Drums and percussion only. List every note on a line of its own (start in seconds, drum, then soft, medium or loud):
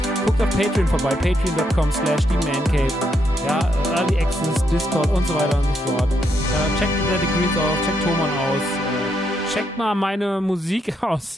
0.04 closed hi-hat medium
0.16 closed hi-hat medium
0.28 kick loud
0.28 closed hi-hat soft
0.40 closed hi-hat soft
0.51 closed hi-hat medium
0.63 closed hi-hat soft
0.75 kick loud
0.75 closed hi-hat medium
0.87 closed hi-hat soft
0.99 closed hi-hat medium
1.11 closed hi-hat soft
1.23 kick loud
1.23 closed hi-hat soft
1.35 closed hi-hat soft
1.47 closed hi-hat medium
1.59 closed hi-hat soft
1.70 kick loud
1.70 closed hi-hat soft
1.82 closed hi-hat soft
1.94 closed hi-hat medium
2.06 closed hi-hat medium
2.18 kick loud
2.18 closed hi-hat soft
2.30 closed hi-hat soft
2.42 closed hi-hat medium
2.54 closed hi-hat soft
2.66 kick loud
2.66 closed hi-hat medium
2.78 closed hi-hat soft
2.89 closed hi-hat medium
3.01 closed hi-hat medium
3.13 kick loud
3.13 closed hi-hat medium
3.25 closed hi-hat soft
3.37 closed hi-hat medium
3.49 closed hi-hat medium
3.61 kick loud
3.61 closed hi-hat medium
3.73 closed hi-hat soft
3.85 closed hi-hat medium
3.97 closed hi-hat medium
4.09 kick loud
4.09 closed hi-hat soft
4.20 closed hi-hat soft
4.32 closed hi-hat medium
4.44 closed hi-hat medium
4.56 kick loud
4.56 closed hi-hat medium
4.68 closed hi-hat soft
4.80 closed hi-hat medium
4.92 closed hi-hat medium
5.04 kick loud
5.04 closed hi-hat medium
5.16 closed hi-hat soft
5.28 closed hi-hat medium
5.39 closed hi-hat medium
5.51 kick loud
5.51 closed hi-hat medium
5.63 closed hi-hat soft
5.75 closed hi-hat medium
5.87 closed hi-hat medium
5.99 kick loud
5.99 closed hi-hat medium
6.11 closed hi-hat soft
6.23 kick loud
6.23 crash medium